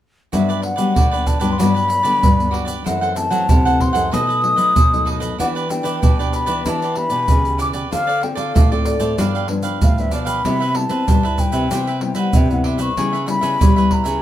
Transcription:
0.32 G2 F#3 B3 D4 F#4 G4 B4 D5 E5, pandeiro, shaker, surdo
0.49 G4 B4 D5, pandeiro, shaker
0.62 F#5, muted cavaquinho stroke, pandeiro
0.76 F#3 G3 B3 D4 G4 B4 D5, pandeiro, shaker
0.95 D3 F#4 G4 B4 D5, pandeiro, shaker, surdo
1.11 F#3 B3 D4 G4 B4 D5, pandeiro, shaker
1.27 A5, pandeiro, shaker, surdo
1.40 G2 F#3 B3 D4 G4 B4 D5, pandeiro, shaker
1.52 C6
1.58 G2 F#3 B3 D4 F#4 G4 B4 D5 B5, pandeiro, shaker, surdo
1.74 G4 B4 D5, pandeiro, shaker
1.88 muted cavaquinho stroke, pandeiro, shaker
2.03 D3 F#3 B3 D4 G4 B4 D5, pandeiro, shaker
2.23 G2 D3, pandeiro, shaker, surdo
2.39 F#3 B3 D4, pandeiro, shaker
2.51 F#4 G4 B4 D5, pandeiro
2.65 G4 B4 D5, pandeiro, shaker
2.84 F#2 E3 A3 C4 E4 A4 C5 F#5, pandeiro, shaker, surdo
3.01 A4 C5 F#5, pandeiro, shaker
3.16 E3 A3 C4 A5, muted cavaquinho stroke, pandeiro, shaker
3.30 F#3 A4 C5 F#5, pandeiro, shaker
3.49 F#2 C3 E4 A4 C5 F#5, pandeiro, shaker, surdo
3.65 E3 A3 C4 A4 C5 F#5, pandeiro, shaker
3.81 C6, pandeiro, surdo
3.93 F#2 A4 C5 F#5, pandeiro, shaker
4.11 B2 F#3 A3 D#4 A4 B4 D#5 D#6, pandeiro, shaker, surdo
4.27 A4 B4 D#5, pandeiro, shaker
4.41 F#3 A3 D#4, muted cavaquinho stroke, pandeiro
4.56 F#3 A4 B4 D#5, pandeiro, shaker
4.76 F#2 B2, pandeiro, shaker, surdo
4.93 F#3 A3 D#4, pandeiro, shaker
5.05 D#4 A4 B4 D#5, pandeiro
5.20 A4 B4 D#5, pandeiro, shaker
5.38 E3 B3 D4 E4 G4 B4 D5 F#5, pandeiro, shaker, surdo
5.55 G4 B4 D5, pandeiro, shaker
5.69 B3 D4 G4 G5, muted cavaquinho stroke, pandeiro, shaker
5.83 E3 G4 B4 D5, pandeiro, shaker
6.02 B2 E4 G4 B4 D5, pandeiro, shaker, surdo
6.18 B3 D4 G4 B4 D5, pandeiro, shaker
6.33 B5, pandeiro, shaker
6.46 E3 G4 B4 D5, pandeiro, shaker
6.65 E3 B3 D4 E4 G4 B4 D5 A5, pandeiro, shaker, surdo
6.82 G4 B4 D5, pandeiro, shaker
6.95 B3 D4 G4 B5, muted cavaquinho stroke, pandeiro
7.10 B2 G4 B4 D5, pandeiro, shaker
7.28 B2 C#3, pandeiro, shaker, surdo
7.45 B3 G4, pandeiro, shaker
7.58 E4 G4 B4 D5 D6, pandeiro, shaker
7.73 G4 B4 D5, pandeiro, shaker
7.91 D3 C4 F4 A4 C5 D5 F5, pandeiro, shaker, surdo
8.07 A4 C5 D5, pandeiro, shaker
8.21 C4 F4 A4 G5, muted cavaquinho stroke, pandeiro
8.35 D3 A4 C5 D5 F5, pandeiro, shaker
8.54 A2 F4 A4 C5 D5, pandeiro, shaker, surdo
8.71 C4 F4 A4 C5 D5, pandeiro, shaker
8.85 D5, pandeiro, shaker
8.99 A2 A4 C5 D5, pandeiro, shaker
9.17 G2 F3 B3 D4 G4 B4 F5, pandeiro, shaker, surdo
9.35 G4 B4 F5, pandeiro, shaker
9.48 G2 F3 B3 D4, muted cavaquinho stroke, pandeiro
9.63 G4 B4 F5, pandeiro, shaker
9.81 A2 D3 F5, pandeiro, shaker, surdo
9.98 F3 B3 D4 E5, pandeiro, shaker
10.11 B2 D4 G4 B4 D5 F5, pandeiro, shaker
10.25 G4 B4 F5 B5, pandeiro, shaker
10.45 C3 G3 B3 E4 G4 B4 C5 E5, pandeiro, shaker, surdo
10.60 B4 C5 E5, pandeiro, shaker
10.74 G3 B3 E4 A5, muted cavaquinho stroke, pandeiro
10.89 C4 B4 C5 E5, pandeiro, shaker
11.07 G2 G3 G4 B4 C5 E5, pandeiro, shaker, surdo
11.23 G3 E4 B4 C5 E5, pandeiro, shaker
11.38 G5, pandeiro, shaker, surdo
11.52 C3 B4 C5 E5, pandeiro, shaker
11.71 C3 G3 B3 E4 G4 B4 C5 E5, pandeiro, shaker, surdo
11.87 B4 C5 E5, pandeiro, shaker
12.01 G3 B3 E4, muted cavaquinho stroke, pandeiro
12.15 G3 B4 C5 E5 F#5, pandeiro, shaker
12.33 G2 C3 G5, pandeiro, shaker, surdo
12.50 G3 B3 E4 F#5, pandeiro, shaker
12.64 G4 B4 C5 E5, pandeiro
12.78 B4 C5 E5 C#6, pandeiro, shaker
12.97 C#3 G3 B3 E4 G4 B4 C#5 E5, pandeiro, shaker, surdo
13.13 B4 C#5 E5, pandeiro, shaker
13.26 G3 B3 E4 B5, muted cavaquinho stroke, pandeiro, shaker
13.41 C#3 B4 C#5 E5, pandeiro, shaker
13.59 C#3 G3 G4 B4 C#5 E5, pandeiro, shaker, surdo
13.76 G3 B3 E4 B4 C#5 E5, pandeiro, shaker
13.91 A#5, pandeiro, surdo
14.04 C#3 B4 C#5 E5, pandeiro, shaker

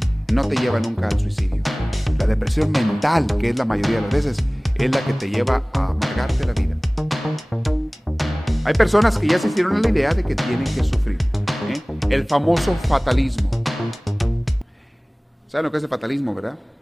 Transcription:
0.02 G#1, kick, closed hi-hat
0.29 kick, closed hi-hat
0.43 G#2, closed hi-hat
0.57 snare, clap, closed hi-hat
0.70 G#2
0.84 closed hi-hat
0.97 F#2
1.11 G#2, kick, closed hi-hat
1.38 kick, closed hi-hat
1.52 G#1
1.65 snare, clap, closed hi-hat
1.79 A#1
1.93 G#1, open hi-hat
2.07 D#2, kick
2.20 G#1, kick, closed hi-hat
2.47 kick, closed hi-hat
2.61 G#2, closed hi-hat
2.75 snare, clap, closed hi-hat
2.89 G#2
3.02 closed hi-hat
3.16 D#2
3.29 G#2, kick, closed hi-hat
3.57 closed hi-hat
3.70 G#1
3.84 G#1, snare, clap, closed hi-hat
4.11 G#1, kick, open hi-hat
4.38 C#2, kick, closed hi-hat
4.65 kick, closed hi-hat
4.79 C#3, closed hi-hat
4.93 C#3, snare, clap, closed hi-hat
5.06 C#3
5.20 closed hi-hat
5.34 G#2, closed hi-hat
5.47 C#3, kick, closed hi-hat
5.75 C#3, kick, closed hi-hat
5.88 D#2
6.02 snare, clap, closed hi-hat
6.16 C#2
6.29 C2, kick, open hi-hat
6.43 A#1, kick
6.57 D#2, kick, closed hi-hat
6.84 kick, closed hi-hat
6.97 D#3, closed hi-hat
7.11 D#3, snare, clap, closed hi-hat
7.25 D#3
7.39 closed hi-hat
7.52 A#2
7.65 D#3, kick, closed hi-hat
7.93 closed hi-hat
8.07 D#2
8.20 D#2, snare, clap, closed hi-hat
8.47 D#2, kick, open hi-hat
8.75 G#1, kick, closed hi-hat
9.02 kick, closed hi-hat
9.16 G#2, closed hi-hat
9.29 G#2, snare, clap, closed hi-hat
9.43 G#2
9.57 closed hi-hat
9.70 F#2
9.84 G#2, kick, closed hi-hat
10.11 kick, closed hi-hat
10.25 G#1
10.38 snare, clap, closed hi-hat
10.52 A#1
10.66 G#1, open hi-hat
10.79 D#2, kick
10.93 G#1, kick, closed hi-hat
11.20 kick, closed hi-hat
11.34 G#2, closed hi-hat
11.48 G#2, snare, clap, closed hi-hat
11.61 G#2
11.75 closed hi-hat
11.89 D#2
12.02 G#2, kick, closed hi-hat
12.29 closed hi-hat
12.43 G#1
12.56 G#1, snare, clap, closed hi-hat
12.84 F1, kick, open hi-hat
13.11 A#1, kick, closed hi-hat
13.38 kick, closed hi-hat
13.52 A#2, closed hi-hat
13.66 A#2, snare, clap, closed hi-hat
13.79 A#2
13.93 closed hi-hat
14.07 G#2, closed hi-hat
14.20 A#2, kick, closed hi-hat
14.48 kick, closed hi-hat

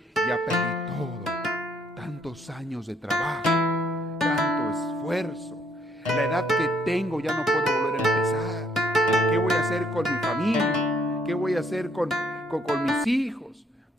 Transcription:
0.16 A4
0.50 F3 F4
1.26 E4
1.45 F4
2.17 E4
3.10 F4
3.44 E3 E4
4.21 D4
4.38 E4
6.05 B2 B4
6.49 A4
7.29 F4
7.47 A4
7.66 B4
7.99 A2
8.04 A4
8.76 F4
8.95 A4
9.08 A2
9.13 A4
9.50 F4
10.05 F4
10.23 E4
10.54 D3
10.60 D4
10.74 A3
12.11 F4
12.68 E4
12.88 D4

